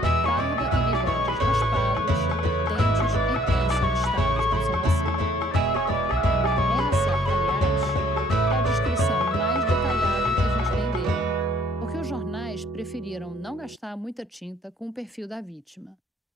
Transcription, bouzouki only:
X:1
M:4/4
L:1/8
Q:"Swing" 1/4=174
K:Emix
V:1 name="Bouzouki"
[B,,G,EG] [G,EG] [B,,G,EG] [G,EG] [B,,G,EG] [G,EG] [B,,G,EG] [G,EG] | [C,A,EB] [A,EB] [C,A,EB] [A,EB] [C,A,EB] [A,EB] [C,A,EB] [A,EB] | [E,G,EB] [G,EB] [E,G,EB] [G,EB] [E,G,EB] [G,EB] [E,G,EB] [G,EB] | [C,A,EA] [A,EA] [C,A,EA] [A,EA] [C,A,EA] [A,EA] [C,A,EA] [A,EA] |
[B,,G,EG] [G,EG] [B,,G,EG] [G,EG] [B,,G,EG] [G,EG] [B,,G,EG] [G,EG] | [C,F,A,A] [F,A,A] [C,F,A,A] [F,A,A] [C,F,A,A] [F,A,A] [C,F,A,A] [F,A,A] | [C,A,EB] [A,EB] [C,A,EB] [A,EB] [C,A,EB] [A,EB] [C,A,EB] [A,EB] | [E,G,FB] [G,FB] [E,G,FB] [G,FB] [E,G,FB] [G,FB] [E,G,FB] [G,FB] |
[E,G,FB]8- | [E,G,FB]8 |]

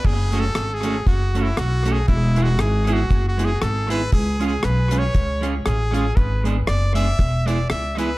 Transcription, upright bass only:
X:1
M:4/4
L:1/8
Q:"Swing" 1/4=118
K:F#m
V:1 name="Upright bass" clef=bass
F,,,2 G,,,2 F,,,2 B,,,2 | E,,,2 G,,,2 F,,,2 G,,,2 | C,,2 B,,,2 C,,2 A,,,2 | G,,,2 F,,,2 E,,,2 C,,2 |]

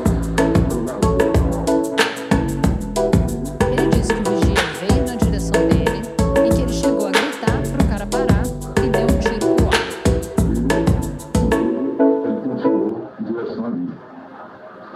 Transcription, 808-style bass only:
X:1
M:4/4
L:1/16
Q:1/4=93
K:Amix
V:1 name="808-style bass" clef=bass
A,,,3 G,,,2 z A,,, z A,,,2 z4 F,,,2 | E,,,3 G,,,3 F,,,2 E,,,2 z6 | A,,,3 G,,,2 z A,,, z A,,,2 z4 F,,,2 | E,,,3 G,,,3 F,,,2 E,,,2 z6 |
A,,,3 G,,,2 z A,,, z8 z |]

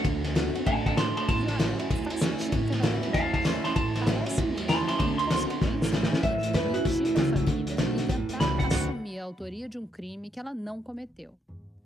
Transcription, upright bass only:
X:1
M:4/4
L:1/8
Q:"Swing" 1/4=194
K:D
V:1 name="Upright bass" clef=bass
D,,4 A,,,4 | A,,,4 E,,4 | A,,,4 E,,4 | A,,,4 E,,4 |
D,,4 A,,,4 | A,,2 F,,2 E,,2 C,,2 | D,,2 B,,,2 A,,, z C,,2 | D,, z6 z |]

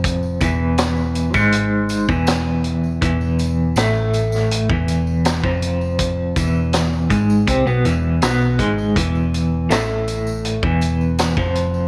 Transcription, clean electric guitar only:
X:1
M:4/4
L:1/16
Q:1/4=81
K:none
V:1 name="Clean electric guitar" clef=bass
[F,,F,]2 [E,,E,]4- [E,,E,] [^G,,^G,]4 [E,,E,]4- [E,,E,] | [E,,E,]4 [A,,A,]4- [A,,A,] [E,,E,]4 [F,,F,]3- | [F,,F,]2 [E,,E,]4 [^G,,^G,]2 [C,C] [B,,B,] [E,,E,]2 [B,,B,]2 [G,,G,]2 | [E,,E,]4 [A,,A,]4- [A,,A,] [E,,E,]4 [F,,F,]3 |]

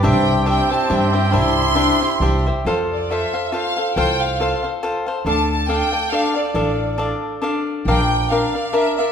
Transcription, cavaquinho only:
X:1
M:3/4
L:1/8
Q:"Swing" 1/4=138
K:C
V:1 name="Cavaquinho"
[DGce]2 [DGce] [Gce] [DGce] [Gce] | [DGce]2 [DGce] [Gce] [DGce] [Gce] | [K:F] [FAcf]2 [FAcf] [Acf] [FAcf] [Acf] | [FAcf]2 [FAcf] [Acf] [FAcf] [Acf] |
[DAdf]2 [DAdf] [Adf] [DAdf] [Adf] | [DAdf]2 [DAdf]2 [DAdf]2 | [DBdf]2 [DBdf] [Bdf] [DBdf] [Bdf] |]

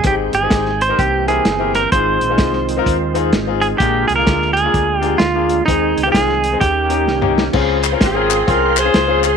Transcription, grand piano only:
X:1
M:4/4
L:1/16
Q:"Swing" 1/4=128
K:Dblyd
V:1 name="Grand piano"
[CEGA]2 z [CEGA]2 z2 [CEGB] z2 [C=EGB]2 z [CEGB]2 z | [CEFA]2 z [CEFA]2 z2 [CEFB]2 z [CEFA]2 z [CEFA]2 z | [B,=DFA]2 z [B,DFA]2 z2 [B,DFA]2 z [B,DFA]2 z [B,DFA]2 z | [A,CEA]2 z [A,CEF]2 z2 [A,CEA] z2 [B,DEG]2 z [B,DEG]2 z |
[CDFA]2 z [CDFB] z [CDFB]2 z [CDFA]2 z [CDFA] z [CDFA]2 z |]
V:2 name="Grand piano" clef=bass
A,,6 z2 C,6 z2 | A,,6 z8 z2 | B,,6 z8 z2 | E,6 z2 E,6 z2 |
D,6 z8 z2 |]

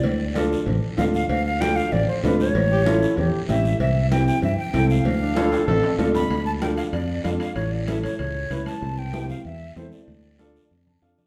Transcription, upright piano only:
X:1
M:4/4
L:1/8
Q:1/4=192
K:Ddor
V:1 name="Upright piano"
z2 [DFA] z3 [DFA] z | z2 [DFA] z3 [DFA] z | z2 [^CEA] z3 [CEG] z | z2 [CEG] z3 [CEA] z |
z2 [DFA] z3 [DFA] z | z2 [DFA] z3 [DFA] z | z2 [^CEA] z3 [CEB] z | z2 [CEG] z3 [CEA] z |
z2 [DFA] z2 a [DFAf] d |]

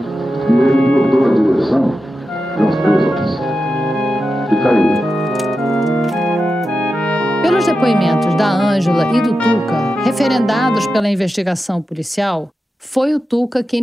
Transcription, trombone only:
X:1
M:4/4
L:1/8
Q:1/4=109
K:Db
V:1 name="Trombone" clef=bass
F, E, F,2 A, G, F, D, | F,4 E,2 A,2 | A,4 B,2 A,2 | A,4 B,2 C z |
B,4 A,2 A,2 |]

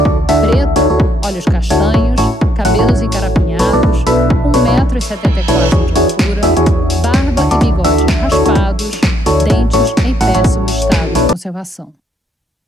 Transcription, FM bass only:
X:1
M:4/4
L:1/16
Q:"Swing 16ths" 1/4=127
K:A
V:1 name="FM bass" clef=bass
D,,2 D,,4 D,, D,, z6 D,,2 | A,,,2 A,,, z3 A,,, A,,,6- A,,, B,,, B,,, | B,,,2 B,,,4 B,,, B,,, z6 B,,,2 | E,,2 E,, z3 E,, E,,6- E,, D,, D,, |
D,,2 D,,4 D,, D,, z6 D,,2 | A,,,2 A,,, z3 A,,, A,,,6- A,,, B,,, B,,, |]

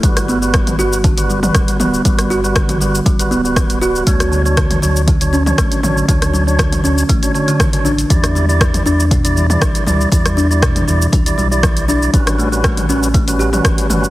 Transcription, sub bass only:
X:1
M:4/4
L:1/8
Q:1/4=119
K:Edor
V:1 name="Sub bass" clef=bass
G,,,3 G,,,3 D,,, D,,, | G,,,3 G,,, D,,, D,,,3 | D,,3 D,,3 A,,, A,,, | D,,3 D,, A,,, z2 A,,, |
E,,3 E,,3 B,,, D,, | E,,3 E,, D,, B,,,3 | A,,,3 A,,,3 E,,, G,,, |]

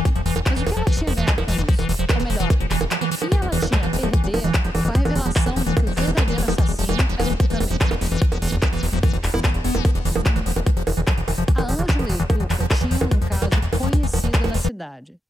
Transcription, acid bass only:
X:1
M:4/4
L:1/16
Q:1/4=147
K:none
V:1 name="Acid bass" clef=bass
z F, E, E, F, E, E, F, E, E, F, E, E, F, E, E, | F, E, E, F, E, E, F, E, z F, E, E, F, E, E, F, | E, F, E, E, F, E, E, F, E, E, F, E, z F, E, E, | F, E, E, F, E, E, F, E, z F, E, E, F, E, E, F, |
E, E, F, E, z F, E, E, F, E, E, F, E, E, F, E, | E, F, E, E, F, E, E, F, E, E, z E ^D, z B, E, | z E, E, F, E, E, F, E, E, F, E, E, F, E, E, F, | E, E, F, E, E, F, E, E, F, E, E, F, E, E, F, E, |
E, F, E, E, F, E, E, F, E, E, F, E, E, F, E, E, |]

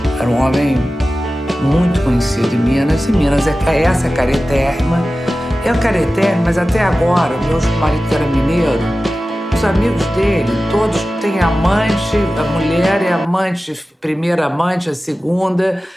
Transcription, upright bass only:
X:1
M:4/4
L:1/16
Q:1/4=127
K:A
V:1 name="Upright bass" clef=bass
D,,3 D,,4- D,, D,,8 | =G,,,3 =G,,4- G,, G,,,2 G,,,4 G,,,2 | E,,,3 E,,,4- E,,, E,,,8 | A,,,3 A,,4- A,, E,,,2 E,,,4 E,,,2 |
A,,,2 A,,,4 A,,,8 z2 | E,,2 A,,,4 A,,,8 z2 | A,,,2 A,,,4 A,,,8 z2 |]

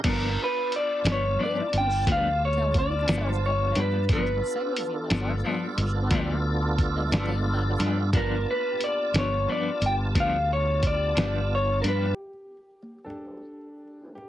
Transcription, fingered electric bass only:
X:1
M:12/8
L:1/8
Q:3/8=59
K:Gmix
V:1 name="Fingered electric bass" clef=bass
G,,, z2 G,,, z G,,, D,,3 G,,,2 G,, | G,,, z2 G,,, z G,,, D,,3 G,,,2 G,, | G,,, z2 G,,, z G,,, D,,3 G,,,2 G,, |]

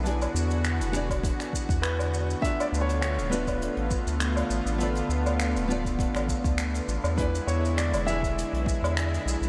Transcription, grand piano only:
X:1
M:4/4
L:1/8
Q:"Swing 16ths" 1/4=101
K:Dlyd
V:1 name="Grand piano"
z6 B2 | (3e d c c B4 z | z8 | B c d e4 z |]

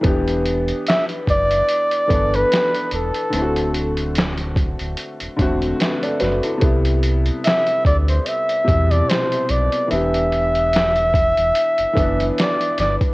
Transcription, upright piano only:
X:1
M:4/4
L:1/16
Q:"Swing 16ths" 1/4=73
K:Em
V:1 name="Upright piano"
z16 | z12 [Be] [Ad] [FB] [EA]- | [EA] z12 z3 | z16 |]
V:2 name="Upright piano"
[E,B,DG]8 z2 [E,B,DA]6 | [D,A,CEF]8 z2 [D,A,CF]6 | [C,G,B,E]8 z2 [B,,C,G,E]6 | [E,B,DG]8 z2 [E,B,DE]6 |]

